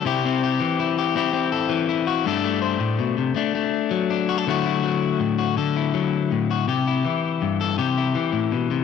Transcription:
\new Staff \with { instrumentName = "Clean electric guitar" } { \time 12/8 \key d \mixolydian \tempo 4. = 108 << { <c' e' g'>8 c'8 g'4 e'8 g'8 <c' e' g'>8 c'8 a'4 e'8 fis'8 | <a d' a'>8 a8 c''2 <a d'>8 a4. d'8 fis'16 a'16 | <fis a e' fis'>8 e'2 fis'8 a'8 e'2 fis'8 | g'8 e'2 a'8 g'8 e'2~ e'8 | } \\ { c4. e2. e4. | g,4. a,8 b,8 c8 r4. fis4. | d4 fis4 a,4 d4 fis4 a,4 | c4 e4 g,4 c4 e8 a,8 b,8 c8 | } >> }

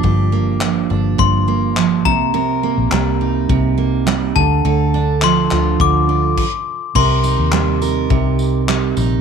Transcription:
<<
  \new Staff \with { instrumentName = "Glockenspiel" } { \time 4/4 \key c \dorian \tempo 4 = 104 d'''2 c'''4. bes''8~ | bes''2.~ bes''8 a''8~ | a''4 c'''4 d'''4 r4 | c'''1 | }
  \new Staff \with { instrumentName = "Steel-string acoustic guitar" } { \clef bass \time 4/4 \key c \dorian <g, f bes d' g'>8 bes8 f8 d'8 g,8 bes8 f8 c8 | <c bes'>8 bes8 g8 ees'8 c8 bes8 g8 d8 | <d a'>8 d'8 f8 f'8 d8 d'8 r4 | <c bes'>8 ees'8 g8 bes'8 c4 g8 ees'8 | }
  \new Staff \with { instrumentName = "Fingered electric bass" } { \clef bass \time 4/4 \key c \dorian g,,4. g,,8 g,,4. c,8~ | c,8. bes,,16 c,4 c,4. d,8 | d,4. d,8 d,4 r4 | c,8. ees,4~ ees,16 c,4. bes,,8 | }
  \new DrumStaff \with { instrumentName = "Drums" } \drummode { \time 4/4 bd4 hc4 bd4 hc8 bd8 | r4 hc4 bd4 hc8 bd8 | r4 hc8 hc8 bd4 <cymc bd>4 | <cymc bd>8 tamb8 hc8 tamb8 bd8 tamb8 hc8 tamb8 | }
>>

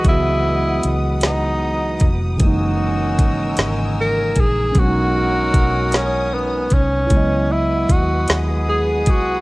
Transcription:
<<
  \new Staff \with { instrumentName = "String section" } { \time 6/8 \key cis \dorian \tempo 4. = 51 << { <b' fis''>2. | <ais' gis'' e'''>2. | <cis'' dis'''>2. | <b' fis''>2. | } \\ { dis'''2.~ | dis'''2. | r2. | dis'''2. | } >> }
  \new Staff \with { instrumentName = "Tenor saxophone" } { \time 6/8 \key cis \dorian e'4 r8 dis'4 r8 | r2 ais'8 gis'8 | fis'4. cis'8 b8 cis'8~ | cis'8 e'8 fis'8 r8 gis'8 fis'8 | }
  \new Staff \with { instrumentName = "Horn section" } { \time 6/8 \key cis \dorian <gis b dis''>2~ <gis b dis''>8 r8 | <cis' dis' fis'>2~ <cis' dis' fis'>8 r8 | <dis' fis' ais'>2~ <dis' fis' ais'>8 r8 | r4. <gis fis' gis'>4. | }
  \new Staff \with { instrumentName = "Tine electric piano" } { \time 6/8 \key cis \dorian <e fis gis b fis'>2. | <cis e gis ais dis'>2. | <fis gis b cis' d' dis'>2. | <fis gis b e' dis''>2. | }
  \new Staff \with { instrumentName = "Fingered electric bass" } { \clef bass \time 6/8 \key cis \dorian cis,4 cis,4. eis,,8 | fis,,4 gis,,8 gis,,4 ais,,8 | b,,4 b,,4. bis,,8 | cis,4 dis,8 dis,4 bis,,8 | }
  \new DrumStaff \with { instrumentName = "Drums" } \drummode { \time 6/8 <hh bd>4 hh8 <hh sn>4 <hh bd>8 | <hh bd>4 <hh bd>8 <hh sn>4 <hh bd>8 | <hh bd>4 <hh bd>8 <hh sn>4 <hh bd>8 | <hh bd>4 <hh bd>8 <hh sn>4 <hh bd>8 | }
>>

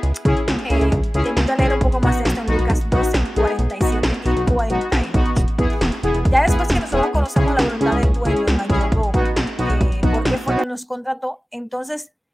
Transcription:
<<
  \new Staff \with { instrumentName = "Analog polysynth" } { \time 4/4 \key b \mixolydian \tempo 4 = 135 r8 <cis' e' gis'>8 r8 <cis' e' gis'>8 r8 <cis' e' gis'>8 r8 <cis' e' gis'>8 | r8 <b dis' fis'>8 r8 <b dis' fis'>8 r8 <b dis' fis'>8 r8 <b dis' gis'>8 | r8 <b dis' fis'>8 r8 <b dis' fis'>8 r8 <b dis' fis'>8 r8 <b dis' fis'>8 | r8 <b e' gis'>8 r8 <b e' gis'>8 r8 <b e' gis'>8 r8 <b e' gis'>8 |
r8 <cis' e' gis'>8 r8 <cis' e' gis'>8 r8 <cis' e' gis'>8 r8 <cis' e' gis'>8 | r8 <b dis' fis'>8 r8 <b dis' fis'>8 r8 <b dis' fis'>8 r8 <b dis' fis'>8 | }
  \new Staff \with { instrumentName = "Analog synth bass" } { \clef bass \time 4/4 \key b \mixolydian cis,16 r16 cis16 r16 cis,16 r16 cis,16 cis,16 cis,16 r16 cis,16 r16 cis,16 r16 cis,16 r16 | b,,16 r16 b,16 r16 b,,16 r16 b,,16 b,,16 b,,16 r16 b,,16 r16 b,,16 r16 b,,16 r16 | b,,16 r16 b,16 r16 b,,16 r16 b,,16 b,,16 b,,16 r16 b,,16 r16 b,,16 r16 b,,16 r16 | e,,16 r16 e,16 r16 e,,16 r16 e,,16 e,,16 e,,16 r16 e,,16 r16 e,,16 r16 e,,16 r16 |
cis,16 r16 cis16 r16 cis,16 r16 cis,16 cis,16 cis,16 r16 cis,16 r16 cis,16 r16 cis,16 r16 | b,,16 r16 b,16 r16 b,,16 r16 b,,16 b,,16 b,,16 r16 b,,16 r16 b,,16 r16 b,,16 r16 | }
  \new DrumStaff \with { instrumentName = "Drums" } \drummode { \time 4/4 hh16 hh16 <hh bd>16 hh16 <hh sn>16 hh16 hh16 hh16 <hh bd>16 hh16 hh16 hh16 <hh sn>16 hh16 <hh bd>16 hh16 | <hh bd>16 hh16 <hh bd>16 hh16 <hh sn>16 hh16 hh16 hh16 <hh bd>16 hh16 <hh bd>16 hh16 <hh sn>16 hh16 hh16 hh16 | hh16 hh16 <hh bd>16 hh16 <hh sn>16 hh16 hh16 hh16 <hh bd>16 hh16 hh16 hh16 <hh sn>16 hh16 <hh bd>16 hh16 | <hh bd>16 hh16 <hh bd>16 hh16 <hh sn>16 hh16 hh16 hh16 <hh bd>16 hh16 <hh bd>16 hh16 <hh sn>16 hh16 hh16 hh16 |
hh16 hh16 <hh bd>16 hh16 <hh sn>16 hh16 hh16 hh16 <hh bd>16 hh16 hh16 hh16 <hh sn>16 hh16 <hh bd>16 hh16 | <hh bd>16 hh16 <hh bd>16 hh16 <hh sn>16 hh16 hh16 hh16 <hh bd>16 hh16 <hh bd>16 hh16 <hh sn>16 hh16 hh16 hh16 | }
>>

